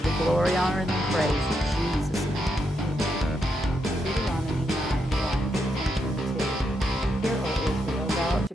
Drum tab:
HH |o---o-----------|o---o---o---o---|o---o---o---o---|o---o---o---o---|
SD |----o-----oo--o-|----o-------o---|----oo------o---|----o-------o---|
T1 |--------o-------|----------------|----------------|----------------|
BD |o-----------o--o|o-o----oo-----o-|o-o----oo-----o-|o-o----oo-----o-|

HH |o---o---o---o---|
SD |----o-------o---|
T1 |----------------|
BD |o-o----oo-----o-|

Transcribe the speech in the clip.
the glory, honor, and praise in Jesus' name. Amen. Deuteronomy 9 1 through 10 22. Hear, O Israel, thou art to